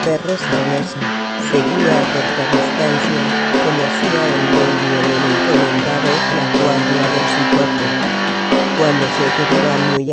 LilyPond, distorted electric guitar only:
\new Staff \with { instrumentName = "Distorted electric guitar" } { \clef bass \time 4/4 \key c \lydian \tempo 4 = 120 r8. d,8. r8 a,8. d,16 a,8 d,8 | <d, a, d>4. <a, d>8 <d, a, d>8 <a, d>8 <d, a, d>8 <a, d>8 | <f, c f>4. <c f>8 <f, c f>8 <c f>8 <f, c f>8 <c g c'>8 | <c g c'>4. <g c'>8 <c g c'>8 <g c'>8 <c g c'>8 <g c'>8 |
<g, d g>4. <d g>8 <g, d g>8 <d g>8 <g, d g>8 <d g>8 | }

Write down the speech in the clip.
perro sarnoso, seguía a corta distancia, como si a él le hubieran encomendado la guardia del cipote. Cuando se quedaba muy